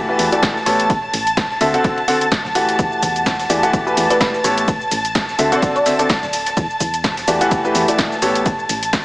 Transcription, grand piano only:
0.09 0.29 E3 medium
0.09 0.29 A3 medium
0.09 0.29 F#4 medium
0.09 0.29 G4 medium
0.09 0.29 B4 loud
0.32 0.56 E3 medium
0.32 0.56 A3 medium
0.32 0.56 F#4 medium
0.32 0.56 G4 medium
0.32 0.56 D5 medium
0.66 0.90 A2 medium
0.66 0.90 B3 medium
0.66 0.90 G4 medium
0.66 0.90 A4 medium
0.66 0.90 C#5 medium
1.61 1.72 D3 medium
1.61 1.72 C4 medium
1.61 1.72 F#4 medium
1.61 1.72 A4 medium
1.61 1.72 E5 loud
1.74 1.97 D3 loud
1.74 1.97 C4 medium
1.74 1.97 F#4 medium
1.74 1.97 A4 loud
1.74 1.97 F#5 loud
2.08 2.24 D3 medium
2.08 2.24 C4 medium
2.08 2.24 F#4 medium
2.08 2.24 A4 medium
2.08 2.24 F#5 loud
2.55 3.47 E3 medium
2.55 3.47 A3 medium
2.55 3.47 F#4 medium
2.55 3.47 G4 medium
2.55 3.47 F#5 medium
3.50 3.61 E3 medium
3.50 3.61 A3 medium
3.50 3.61 F#4 medium
3.50 3.61 G4 medium
3.50 3.61 D5 loud
3.63 3.84 E3 loud
3.63 3.83 A3 loud
3.63 3.84 F#4 medium
3.63 3.83 G4 medium
3.63 3.84 F#5 loud
3.87 4.07 E3 medium
3.87 4.07 A3 medium
3.87 4.07 F#4 medium
3.87 4.07 G4 medium
3.87 4.07 B4 loud
4.10 4.34 E3 medium
4.10 4.34 A3 medium
4.10 4.33 F#4 medium
4.10 4.33 G4 medium
4.10 4.34 D5 medium
4.44 4.68 A2 medium
4.44 4.68 B3 medium
4.44 4.68 G4 medium
4.44 4.68 A4 medium
4.44 4.68 C#5 loud
5.39 5.50 D3 medium
5.39 5.50 C4 medium
5.39 5.50 F#4 medium
5.39 5.50 A4 medium
5.39 5.50 E5 loud
5.52 5.75 D3 loud
5.52 5.75 C4 loud
5.52 5.75 F#4 medium
5.52 5.75 A4 medium
5.52 5.75 F#5 loud
5.86 5.97 D3 medium
5.86 5.97 C4 medium
5.86 5.97 F#4 medium
5.86 5.97 A4 medium
5.86 5.97 E5 medium
5.99 6.13 D3 medium
5.99 6.13 C4 medium
5.99 6.13 F#4 medium
5.99 6.13 A4 medium
5.99 6.13 D5 medium
7.28 7.39 E3 medium
7.28 7.39 A3 medium
7.28 7.39 F#4 medium
7.28 7.39 G4 medium
7.28 7.39 D5 loud
7.41 7.61 E3 loud
7.41 7.62 A3 medium
7.41 7.61 F#4 medium
7.41 7.61 G4 medium
7.41 7.61 F#5 loud
7.65 7.85 E3 medium
7.65 7.85 A3 medium
7.65 7.85 F#4 medium
7.65 7.85 G4 medium
7.65 7.85 B4 loud
7.88 8.12 E3 medium
7.88 8.12 A3 medium
7.88 8.12 F#4 medium
7.88 8.12 G4 medium
7.88 8.12 D5 medium
8.22 8.45 A2 medium
8.22 8.45 B3 medium
8.22 8.45 G4 medium
8.22 8.45 A4 medium
8.22 8.45 C#5 medium

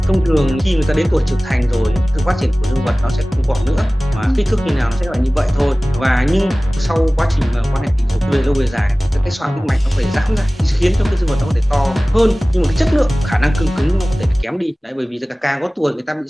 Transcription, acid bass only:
0.03 0.12 F#2 medium
0.14 0.24 F#2 medium
0.37 0.50 C#3 medium
0.49 0.55 F#2 medium
0.82 0.89 F#2 loud
0.94 1.07 F#3 medium
1.05 1.15 F#2 medium
1.17 1.26 F#2 medium
1.50 1.60 E2 loud
1.73 1.83 F#2 medium
1.85 1.91 E2 medium
1.96 2.06 F#3 medium
2.19 2.22 F#2 loud
2.30 2.34 E2 loud
2.64 2.71 F#2 loud
2.76 2.88 F#3 medium
2.87 2.97 F#2 medium
2.99 3.08 F#2 medium
3.32 3.42 E2 loud
3.55 3.61 F#2 loud
3.67 3.76 F#2 medium
3.78 3.87 F#2 medium
4.00 4.14 C#3 medium
4.12 4.18 F#2 medium
4.46 4.52 F#2 loud
4.58 4.70 F#3 medium
4.69 4.78 F#2 medium
4.80 4.89 F#2 medium
5.14 5.24 E2 loud
5.37 5.43 F#2 loud
5.49 5.58 F#2 medium
5.60 5.69 F#2 medium
5.82 5.96 C#3 medium
5.94 6.00 F#2 medium
6.28 6.34 F#2 loud
6.40 6.52 F#3 medium
6.50 6.60 F#2 medium
6.62 6.71 F#2 medium
6.96 7.06 E2 loud
7.19 7.25 F#2 loud
7.30 7.39 F#2 medium
7.41 7.51 F#2 medium
7.64 7.77 C#3 medium
7.76 7.82 F#2 medium
8.10 8.16 F#2 loud
8.21 8.34 F#3 medium
8.32 8.42 F#2 medium
8.44 8.53 F#2 medium
8.78 8.87 E2 loud
9.00 9.07 F#2 loud
9.12 9.21 F#2 medium
9.23 9.33 F#2 medium
9.46 9.59 C#3 medium
9.58 9.64 F#2 medium
9.91 9.98 F#2 loud
10.03 10.16 F#3 medium
10.14 10.24 F#2 medium
10.26 10.35 F#2 medium
10.60 10.69 E2 loud
10.82 10.89 F#2 loud
10.94 11.03 F#2 medium
11.28 11.41 C#3 medium
11.40 11.46 F#2 medium
11.73 11.80 F#2 loud
11.85 11.97 F#3 medium
11.96 12.06 F#2 medium
12.08 12.17 F#2 medium
12.41 12.51 E2 loud
12.64 12.71 F#2 loud
12.76 12.85 F#2 medium
12.87 12.97 F#2 medium
13.10 13.23 C#3 medium
13.21 13.27 F#2 medium
13.55 13.61 F#2 loud
13.67 13.79 F#3 medium
13.78 13.87 F#2 medium
13.89 13.98 F#2 medium
14.23 14.33 E2 loud

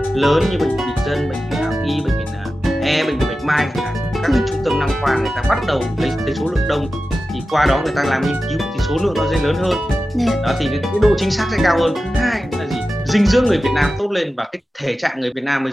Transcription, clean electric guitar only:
0.23 0.35 B5 medium
0.41 0.53 G5 medium
0.78 0.91 B5 medium
0.97 1.09 D5 medium
1.52 1.65 F#5 medium
1.70 1.83 D5 medium
2.08 2.21 C#5 medium
2.45 muted clean electric guitar stroke medium
2.64 2.77 A5 medium
3.01 3.14 C#6 medium
3.20 3.33 D5 medium
3.76 3.88 F#5 medium
3.95 4.07 D5 medium
4.31 4.44 B4 medium
4.69 4.82 B5 medium
4.88 5.00 G5 medium
5.25 5.38 B5 medium
5.44 5.57 D5 medium
6.00 6.13 F#5 medium
6.18 6.31 D5 medium
6.56 6.69 C#5 medium
6.93 7.05 C#6 medium
7.12 7.24 A5 medium
7.50 7.62 C#6 medium
7.68 7.80 D5 medium
8.24 8.37 F#5 medium
8.42 8.54 D5 medium
8.79 8.92 B4 medium
9.16 9.29 B5 medium
9.35 9.48 G5 medium
9.73 9.85 B5 medium
9.91 10.03 D5 medium
10.47 10.60 F#5 medium
10.65 10.78 D5 medium
11.02 11.15 C#5 medium
11.40 11.53 C#6 medium
11.59 11.71 A5 medium
11.95 12.08 C#6 medium
12.15 12.27 D5 medium
12.71 12.83 F#5 medium
12.89 13.02 D5 medium
13.27 13.39 B4 medium
13.64 13.76 B5 medium
13.82 13.95 G5 medium

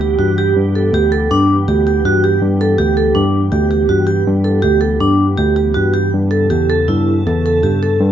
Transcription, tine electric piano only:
0.00 0.15 D2 loud
0.19 0.53 G2 loud
0.56 0.90 G2 medium
0.93 1.27 D2 loud
1.31 1.64 G2 medium
1.68 2.01 D2 loud
2.05 2.38 G2 medium
2.41 2.75 G2 loud
2.79 3.12 D2 loud
3.15 3.48 G2 loud
3.52 3.85 D2 loud
3.89 4.22 G2 medium
4.27 4.60 G2 loud
4.63 4.97 D2 loud
5.01 5.34 G2 loud
5.38 5.72 D2 loud
5.76 6.10 G2 medium
6.13 6.47 G2 medium
6.51 6.85 E2 loud
6.89 7.22 G2 loud
7.26 7.60 E2 loud
7.63 7.97 G2 loud
8.01 8.12 G2 loud

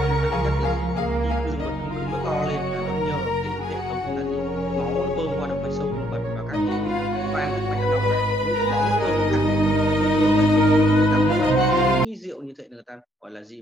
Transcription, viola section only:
0.00 1.24 A#4 medium
1.60 2.19 A#4 medium
2.22 2.54 D#5 medium
2.54 2.85 C#5 soft
2.85 3.47 A#4 medium
3.46 4.08 F#4 soft
4.08 4.38 G#4 medium
4.38 4.70 A#4 medium
4.69 5.31 G#4 medium
5.31 5.39 A#4 medium
5.62 5.92 G#4 medium
5.93 6.24 A#4 medium
6.24 6.32 C#5 soft
6.54 7.15 B4 medium
7.15 7.77 C#5 medium
7.78 8.09 B4 medium
8.09 8.17 D#5 medium
8.40 8.99 B4 medium
9.00 9.30 A#4 medium
9.30 9.38 G4 medium
9.60 10.21 A#4 medium
10.22 10.30 B4 medium
10.52 10.82 A#4 medium
10.81 11.42 B4 medium
11.44 12.04 C5 medium

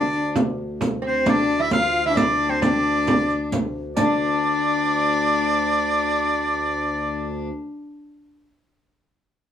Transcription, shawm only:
0.00 0.33 D5 medium
1.07 1.31 C5 loud
1.30 1.63 D5 loud
1.62 1.72 E5 loud
1.73 2.04 F5 loud
2.06 2.19 E5 loud
2.17 2.52 D5 loud
2.50 2.62 C5 loud
2.62 3.49 D5 loud
3.97 7.45 D5 loud

